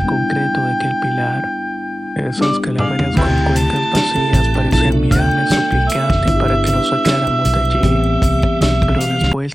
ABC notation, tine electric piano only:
X:1
M:4/4
L:1/8
Q:"Swing 16ths" 1/4=77
K:Ephr
V:1 name="Tine electric piano"
[G,B,DE]6 [G,B,DG]2 | [A,CEG]4 [B,DF^GA]4 | [B,DEFG]4 [E,B,CG]4 |]